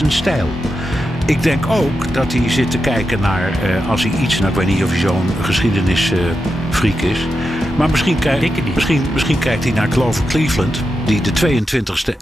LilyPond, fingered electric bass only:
\new Staff \with { instrumentName = "Fingered electric bass" } { \clef bass \time 4/4 \key e \minor \tempo 4 = 103 e,,4 g,,4 a,,8 g,,8 b,,4 | e,,4 g,,4 b,,4 d,8 b,,8 | e,,4 g,,4 a,,8 g,,8 b,,4 | e,,4 g,,4 b,,4 d,8 b,,8 |
e,,4 g,,4 a,,8 g,,8 b,,4 | }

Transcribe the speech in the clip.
een stijl. Ik denk mhm. ook dat hij zit te kijken naar, als hij iets, nou ik weet niet of hij zo'n geschiedenisfreak uh, is, maar misschien, misschien, misschien kijkt hij naar Clover Cleveland, die de 22e